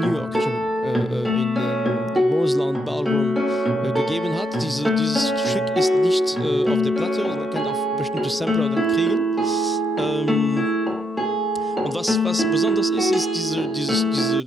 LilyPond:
\new Staff \with { instrumentName = "Steel-string acoustic guitar" } { \time 12/8 \key fis \minor \tempo 4. = 67 << { a8 a'4. a8 cis'4 fis'4. a8 cis'8~ | cis'8 a'4. a8 cis'4 fis'4. a8 cis'8~ | cis'8 gis'4. a8 e'4 gis'4. a8 e'8 | r8 gis'4. a8 e'4 fis'16 gis'4~ gis'16 a8 e'8 | } \\ { b,4 r8 b,4 r8 b,4 r8 b,4 r8 | b,4 r8 b,4 r8 b,4 r8 b,4 r8 | fis,4 r8 fis,4 r8 fis,4 r8 fis,4 r8 | fis,4 r8 fis,4 r8 fis,4 r8 fis,4 r8 | } >> }